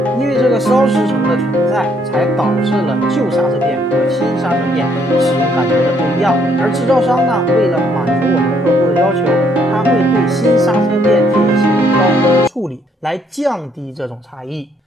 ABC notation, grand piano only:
X:1
M:3/4
L:1/16
Q:1/4=101
K:Db
V:1 name="Grand piano"
e A F E F c E C c E F A | e A F E F c E C c E F A | c F E D E A D C A D E F | c F E D E A D C A D E F |
c F E D E A D C A D E F | c F E D E A D C A D E F | e A F E F c E C c E F A |]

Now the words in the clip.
因为这个烧蚀层的存在，才导致了旧刹车片和新刹车片使用感觉的不一样。而制造商呢，为了满足我们客户的要求，他会对新刹车片进行高温处理，来来降低这种差异。